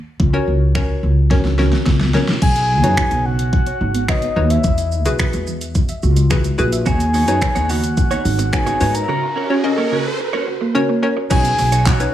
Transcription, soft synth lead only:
2.42 G#5
3.25 F#5
4.09 D#5
4.50 E5
6.86 G#5
7.69 F#5
8.53 G#5
8.94 A#5
11.31 G#5
11.86 F#5

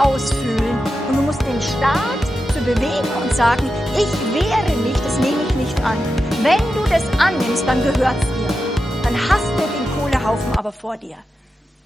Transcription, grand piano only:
Already playing: F3 G#3 C#4 D#4 F#4 G#4
0.58 F3 G#3 C#4 G#4
0.86 G#5
1.13 F5
1.40 F#3 B3 D#4 G#4
2.76 F#3 B3 D#4 G#4
3.58 F#3 B3 D#4 G#4
4.94 F#3 B3 D#4 G#4
5.76 F#3 C#4 D#4 A#4
7.12 F#3 C#4 D#4 A#4
7.95 G#3 C#4 F4 A#4
9.31 G#3 C#4 F4 A#4
10.12 F#3 B3 D#4 G#4

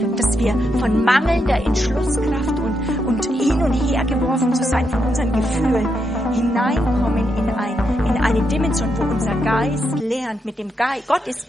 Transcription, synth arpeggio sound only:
0.03 G3
0.13 A3
0.44 G3
0.54 B3
0.64 D3
0.74 B3
0.85 G3
0.95 D4
1.05 G3
1.25 G3
1.36 A3
1.66 D4
1.76 F#4
1.87 A3
1.97 F#4
2.07 D4
2.17 A4
2.27 D4
2.48 D4
2.58 E4
2.89 D4
2.99 F#4
3.09 A3
3.19 F#4
3.30 C4
3.40 G4
3.50 C4
3.70 C4
3.81 D4
4.11 C4
4.22 E4
4.32 C4
4.42 B3
4.52 C4
4.62 C5
4.72 C4
4.93 A3
5.03 B3
5.34 A3
5.44 C4
5.54 E3
5.64 C4
5.75 A3
5.85 E4
5.95 A3
6.15 A3
6.25 B3
6.56 G3
6.66 B3
6.76 D3
6.86 B3
6.97 G3
7.07 D4
7.17 G3
7.38 G3
7.48 A3
7.78 G3
7.89 B3
7.99 D3
8.09 B3
8.19 D4
8.30 A4
8.40 D4
8.60 D4
8.70 E4
9.01 D4
9.11 F#4
9.21 A3
9.32 F#4
9.42 D4
9.52 A4
9.62 D4
9.83 C4
9.93 D4

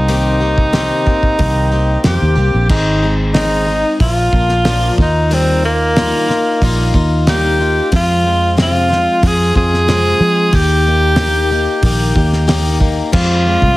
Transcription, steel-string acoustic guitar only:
0.08 C3 D#3 A#3 C4 G4
0.40 A#3 C4 G4
0.73 C3 D#3 A#3 C4 G4
1.06 A#3 C4 G4
1.38 D#3 A#3 C4 G4
1.72 A#3 C4 G4
2.04 C3 D#3 A#3 C4 G4
2.35 A#3 C4 G4
2.70 G#2 D#3 G#3 C4 D#4 G#4
3.02 G#3 C4 D#4 G#4
3.35 G#2 D#3 G#3 C4 D#4 G#4
3.67 G#3 C4 D#4 G#4
4.01 F3 A#3 D4 F4
4.33 A#3 D4 F4
4.65 A#2 F3 A#3 D4 F4
4.99 A#3 D#4 F4
5.30 D#3 G3 A#3 D#4 F4
5.64 A#3 F4
5.97 D#3 G3 A#3 D#4 F4
6.28 A#3 D#4 F4
6.62 G3 A#3 D#4 F4
6.94 A#3 D#4 F4
7.28 D#3 G3 A#3 D#4 F4
7.60 A#3 D#4 F4
7.92 F2 C3 F3 G#3 C4 F4
8.24 F3 G#3 C4 F4
8.57 F2 C3 F3 G#3 C4 F4
8.89 F3 G#3 C4 F4
9.23 F3 G#3 C4 F4
9.55 F3 G#3 C4 F4
9.87 F2 C3 F3 G#3 C4 F4
10.21 F3 G#3 C4 F4
10.53 D#3 A#3 D#4 G4
10.86 A#3 D#4 G4
11.19 D#3 A#3 D#4 G4
11.51 A#3 D#4 G4
11.84 D#3 A#3 D#4 G4
12.16 A#3 D#4 G4
12.47 D#3 A#3 D#4 G4
12.80 A#3 D#4 G4
13.12 F2 C3 F3 G#3 C4 F4
13.46 F3 G#3 C4 F4

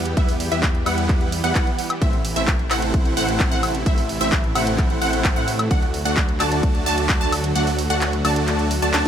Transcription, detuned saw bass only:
Already playing: E2
0.52 E2
0.86 E2
1.44 E2
2.02 A1
2.36 A1
2.71 A1
3.17 A1
3.52 A1
3.86 A1
4.21 A1
4.55 A1
5.02 A1
5.36 A2
5.71 D2
6.05 D2
6.40 D2
6.86 D2
7.21 D2
7.55 D2
7.90 D2
8.25 D2
8.82 D2
8.94 D2

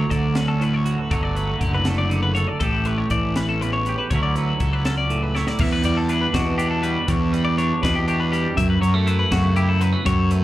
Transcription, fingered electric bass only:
0.11 D2
1.11 G1
1.61 F#1
2.60 A1
3.11 A1
4.11 D2
4.60 C#2
5.59 E2
5.84 E2
6.34 E2
7.09 E2
7.83 E2
8.57 F#2
8.82 F#2
9.31 F#2
10.05 F#2

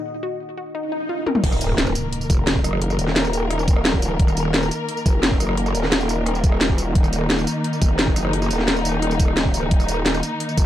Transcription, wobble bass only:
1.44 D#1
2.30 F1
2.64 F#1
2.99 D#1
3.83 D1
4.07 C#1
4.20 D#1
5.06 F1
5.40 F#1
5.75 D#1
6.95 D#1
7.82 F1
8.16 F#1
8.51 D#1
9.35 D1
9.59 C#1
9.71 D#1
10.57 F1

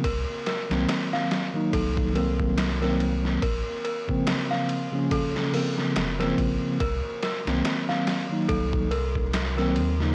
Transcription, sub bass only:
0.04 C2
0.70 C2
1.73 C2
3.42 A#1
5.96 F1
6.38 A#1
6.80 C2
7.47 C2
8.49 C2
9.76 D#2

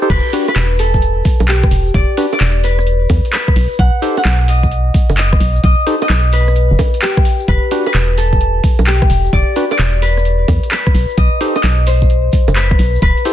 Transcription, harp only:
0.10 B4
0.48 B4
0.79 A4
1.48 G4
1.95 D5
2.33 D5
2.64 B4
3.33 B4
3.79 F#5
4.18 F#5
4.49 D#5
5.18 D#5
5.64 D#5
6.02 D#5
6.33 B4
7.02 G4
7.48 B4
7.87 B4
8.18 A4
8.87 G4
9.33 D5
9.71 D5
10.02 B4
10.72 B4
11.17 D#5
11.56 D#5
11.87 C5
12.56 B4
13.02 B4

